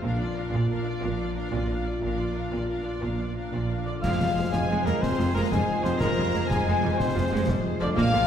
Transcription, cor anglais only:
3.86 D5
4.02 F5
4.52 G#5
4.86 A#4
5.02 C5
5.34 A#4
5.52 G#5
5.84 C5
6.00 A#4
6.49 G#5
6.99 C5
7.82 D5
7.97 F5

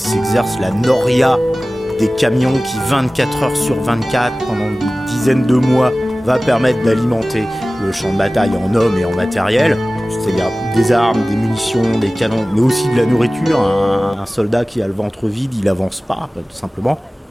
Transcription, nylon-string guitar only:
0.05 A2
0.44 E3
0.83 C4
1.22 E3
1.62 G3
2.00 E4
2.40 G3
2.80 E3
3.20 D3
3.60 A3
3.99 D3
4.40 A3
4.80 D3
5.21 A3
5.61 D3
6.02 A3
6.42 D#3
6.81 A#3
7.20 D#3
7.60 A#3
7.99 D#3
8.39 A#3
8.78 D#3
9.19 A#3
9.57 A2
9.95 E3
10.34 E4
10.72 E3
11.11 C#4
11.50 E4
11.89 C#4
12.28 E3
12.66 D3
13.05 A3
13.43 C4
13.83 A3

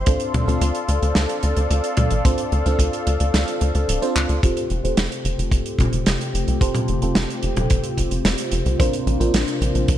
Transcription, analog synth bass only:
0.07 D2
0.34 D2
0.48 D2
0.61 D2
0.89 D2
1.02 D2
1.16 D2
1.43 D2
1.57 D2
1.70 D2
1.98 D2
2.11 A1
2.25 D2
2.52 D2
2.66 D2
2.79 D2
3.07 D2
3.20 D2
3.34 D2
3.61 D2
3.75 D2
3.89 D1
4.16 D2
4.29 D2
4.43 F1
4.70 F1
4.84 F1
4.98 F1
5.25 F1
5.39 F1
5.51 F1
5.79 F1
5.93 F1
6.07 F1
6.34 F1
6.48 C2
6.61 F1
6.89 F1
7.02 F1
7.16 F1
7.43 F1
7.57 F1
7.71 F1
7.98 F1
8.11 F1
8.25 F1
8.52 F1
8.66 C2
8.80 A#1
9.07 A#1
9.20 A#1
9.34 A#1
9.61 A#1
9.75 A#1
9.89 A#1

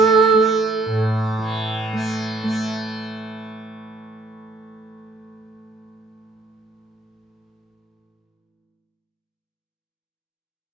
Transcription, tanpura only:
Already playing: A2 E3 A3
0.34 A3
0.86 A2
1.39 E3
1.93 A3
2.43 A3

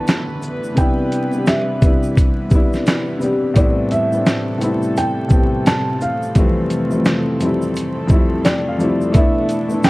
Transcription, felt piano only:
Already playing: A5
0.78 G5
1.47 E5
3.57 D5
3.92 E5
4.98 G5
5.67 A5
6.02 F5
8.45 D5
9.15 E5
9.85 G5

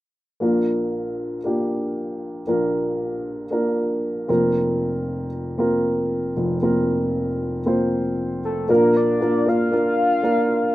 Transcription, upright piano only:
0.40 A#1 A#2 A#3 D4 F4 A#4
1.44 A#3 D4 F4 G4
2.47 A#1 A#2 A#3 D4 F4 A#4
3.51 A#3 D4 F4 A#4
4.28 F1 F2 A#3 C4 F4 A#4
5.58 A#3 C4 F4 A#4
6.37 F1 F2
6.62 A#3 C4 F4 A#4
7.66 A#3 C4 F4 C5
8.69 A#1 A#2 A#3 D4 F4 A#4
9.20 A#3 D4 F4 A#4
9.46 A#3 D4 F4 A#4
9.71 A#3 D4 F4 A#4
10.23 A#3 D4 F4 A#4

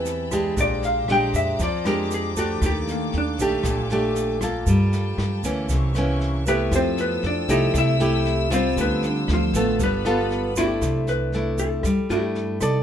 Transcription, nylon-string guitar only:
Already playing: E3 C4 G4 B4
0.32 G#3 D4 G4
0.58 A#2
1.10 G#3 D4 G4
1.60 F3
1.86 G#3 D4 G4
2.37 A3 D4 G4
2.64 D#3
3.40 A3 D4 G4
3.66 A#2
3.92 A3 D4 G4
4.42 A#3 F4 A4
4.68 G3
5.45 E3 A#3 C#4
5.71 C3
5.96 E3 A#3 C#4
6.47 A3 E4 G4
6.72 F3
7.49 A3 E4 G4
7.76 C3
8.00 A3 E4 G4
8.50 G3 C4 F4
8.78 D3
9.55 B3 F4 A4
9.80 G3
10.06 B3 F4 A4
10.57 A3 D4 E4
10.83 C3
11.35 A3 D4 E4
11.85 G3
12.11 A3 D4 E4
12.62 D#4 A4 D5

